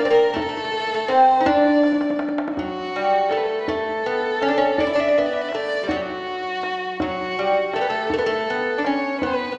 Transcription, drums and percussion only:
0.36 tombak dum
0.73 tombak ka
1.09 tombak tek
1.46 tombak dum
1.65 tombak ka
1.83 tombak tek
1.92 tombak ka
2.01 tombak tek
2.10 tombak ka
2.19 tombak tek
2.29 tombak ka
2.38 tombak tek
2.48 tombak ka
2.57 tombak dum
3.31 tombak tek
3.68 tombak dum
4.41 tombak tek
4.78 tombak dum
5.52 tombak tek
5.89 tombak dum
6.63 tombak tek
7.00 tombak dum
7.73 tombak tek
8.10 tombak dum
8.84 tombak tek
9.22 tombak dum

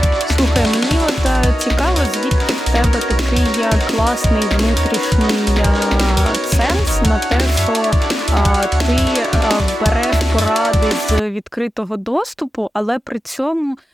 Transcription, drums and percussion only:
0.03 kick, closed hi-hat, ride
0.12 snare
0.21 closed hi-hat, ride
0.30 snare
0.38 snare, closed hi-hat, ride
0.47 snare, ride
0.56 kick, snare, open hi-hat
0.65 snare, closed hi-hat, open hi-hat
0.73 snare, closed hi-hat, open hi-hat
0.82 snare, closed hi-hat, open hi-hat
0.91 kick, snare, closed hi-hat, open hi-hat
1.00 snare, closed hi-hat
1.08 snare, closed hi-hat, ride
1.17 kick, snare, closed hi-hat
1.26 open hi-hat, ride
1.35 ride
1.43 kick, closed hi-hat, ride
1.61 closed hi-hat, ride
1.70 snare
1.79 snare, closed hi-hat, open hi-hat
1.88 snare
1.96 open hi-hat, ride
2.05 closed hi-hat
2.14 closed hi-hat, ride
2.23 closed hi-hat, ride
2.31 kick, closed hi-hat, ride
2.40 snare, closed hi-hat
2.49 snare, closed hi-hat, ride
2.58 closed hi-hat
2.66 open hi-hat, ride
2.75 snare
2.84 kick, closed hi-hat, ride
2.93 ride
3.01 closed hi-hat
3.10 ride
3.19 snare, closed hi-hat, ride
3.28 snare, ride
3.36 kick, open hi-hat, ride
3.46 snare, closed hi-hat
3.54 closed hi-hat, ride
3.63 closed hi-hat
3.72 kick, snare, closed hi-hat, ride
3.81 snare, closed hi-hat
3.89 snare, closed hi-hat, ride
3.98 kick, snare, closed hi-hat
4.07 open hi-hat, ride
4.24 kick, closed hi-hat, ride
4.42 closed hi-hat, ride
4.51 snare
4.59 snare, closed hi-hat, open hi-hat
4.68 snare
4.77 open hi-hat, ride
4.86 closed hi-hat
4.94 closed hi-hat, ride
5.03 closed hi-hat, ride
5.12 kick, closed hi-hat, ride
5.21 snare, closed hi-hat
5.29 snare, closed hi-hat, ride
5.38 closed hi-hat
5.47 open hi-hat, ride
5.56 snare
5.64 kick, closed hi-hat, ride
5.74 snare
5.82 closed hi-hat, ride
5.91 snare
6.00 snare, closed hi-hat, ride
6.09 snare, ride
6.17 kick, open hi-hat, ride
6.26 snare, closed hi-hat
6.35 closed hi-hat, ride
6.44 closed hi-hat
6.52 kick, snare, closed hi-hat, ride
6.61 snare, closed hi-hat
6.70 snare, closed hi-hat, ride
6.79 kick, snare, closed hi-hat
6.87 open hi-hat, ride
7.05 kick, closed hi-hat, ride
7.22 closed hi-hat, ride
7.31 snare
7.40 snare, closed hi-hat, open hi-hat
7.49 snare
7.57 open hi-hat, ride
7.66 closed hi-hat
7.75 closed hi-hat, ride
7.84 closed hi-hat, ride
7.92 kick, closed hi-hat, ride
8.02 snare, closed hi-hat
8.10 snare, closed hi-hat, ride
8.19 closed hi-hat
8.28 open hi-hat, ride
8.37 snare
8.45 kick, closed hi-hat, ride
8.54 ride
8.63 closed hi-hat
8.72 ride
8.80 snare, closed hi-hat, ride
8.89 snare, ride
8.98 kick, open hi-hat, ride
9.07 snare, closed hi-hat
9.15 closed hi-hat, ride
9.24 closed hi-hat
9.33 kick, snare, closed hi-hat, ride
9.42 snare, closed hi-hat
9.51 snare, closed hi-hat, ride
9.60 kick, snare, closed hi-hat
9.68 open hi-hat, ride
9.86 kick, closed hi-hat, ride
10.03 closed hi-hat, ride
10.12 snare
10.21 snare, closed hi-hat, open hi-hat
10.30 snare
10.38 open hi-hat, ride
10.48 closed hi-hat
10.56 closed hi-hat, ride
10.65 closed hi-hat, ride
10.73 kick, closed hi-hat, ride
10.82 snare, closed hi-hat
10.91 snare, closed hi-hat, ride
11.00 closed hi-hat
11.09 open hi-hat, ride

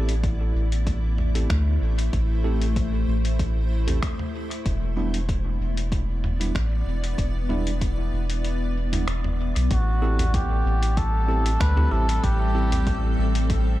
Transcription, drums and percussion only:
0.09 closed hi-hat
0.24 kick, closed hi-hat
0.72 closed hi-hat
0.87 kick, closed hi-hat
1.18 mid tom
1.35 closed hi-hat
1.50 finger snap, kick, closed hi-hat
1.99 closed hi-hat
2.13 kick, closed hi-hat
2.62 closed hi-hat
2.76 kick, closed hi-hat
3.25 closed hi-hat
3.39 kick, closed hi-hat
3.88 closed hi-hat, mid tom
4.03 finger snap, kick, closed hi-hat
4.19 mid tom
4.51 closed hi-hat
4.66 kick, closed hi-hat
5.14 closed hi-hat
5.29 kick, closed hi-hat
5.77 closed hi-hat
5.92 kick, closed hi-hat
6.24 mid tom
6.41 closed hi-hat
6.55 finger snap, kick, closed hi-hat
7.04 closed hi-hat
7.18 kick, closed hi-hat
7.50 mid tom
7.67 closed hi-hat
7.81 kick, closed hi-hat
8.30 closed hi-hat
8.45 closed hi-hat
8.93 closed hi-hat, mid tom
9.08 finger snap, closed hi-hat
9.24 mid tom
9.56 closed hi-hat
9.71 kick, closed hi-hat
10.19 closed hi-hat, mid tom
10.34 kick, closed hi-hat
10.83 closed hi-hat
10.97 kick, closed hi-hat
11.46 closed hi-hat
11.60 finger snap, kick, closed hi-hat
11.77 mid tom
12.09 closed hi-hat
12.24 kick, closed hi-hat
12.72 closed hi-hat, mid tom
12.87 kick, closed hi-hat
13.35 closed hi-hat
13.50 kick, closed hi-hat

